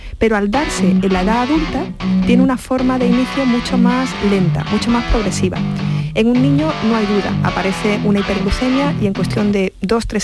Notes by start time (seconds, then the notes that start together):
0.54 B2 F#3 B3
0.78 B2 F#3
1.11 F#3 C#4
1.22 B2 F#3
1.33 A3 E4 A4
1.56 F3 C4
1.68 B2 F#3
2.00 B2 F#3
2.22 B2 F#3
2.79 B2 F#3
3.00 B2 F#3
3.11 B2 F#3 B3
3.34 E3 B3 E4
3.67 B2 F#3
3.89 F3 C4 F4
4.11 G2 D3 G3
4.34 G2 D3
4.67 D3 A3
4.78 G2 D3
4.89 E3 B3 E4
5.11 C#3 G#3
5.24 G2 D3
5.56 G2 D3
5.79 G2 D3
6.35 G2 D3
6.58 G2 D3
6.69 G2 D3 G3
6.92 B2 F#3 B3
7.25 G2 D3
7.47 C#3 G#3 C#4
7.70 E2 B2 E3
7.93 E2 B2
8.25 B2 F#3
8.37 E2 B2
8.48 D3 A3 D4
8.71 A#2 F3
8.82 E2 B2
9.15 E2 B2
9.38 E2 B2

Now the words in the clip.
pero al darse en la edad adulta, tiene una forma de inicio mucho más lenta, mucho más progresiva. En un niño no hay duda, aparece una hiperglucemia y en cuestión de dos, tres